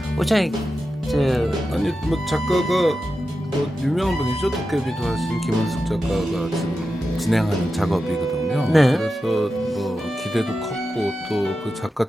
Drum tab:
CC |--------|--------|--------|x-------|
RD |--------|--------|--------|-xxxxxxx|
HH |xxxxxxxx|xxxxxxxx|xxxxxxxx|--------|
SD |--o---o-|--o---o-|--o---o-|--o---o-|
BD |----o---|o---o---|o---o--o|o---o---|

CC |--------|--------|
RD |--------|--------|
HH |--------|--------|
SD |--------|--------|
BD |--------|--------|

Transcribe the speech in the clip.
오창이 저 아니 뭐 작가가 뭐 유명한 분이죠. 도깨비도 하신 김은숙 작가가 지금 진행하는 작업이거든요. 네. 그래서 뭐 기대도 컸고 또그 작가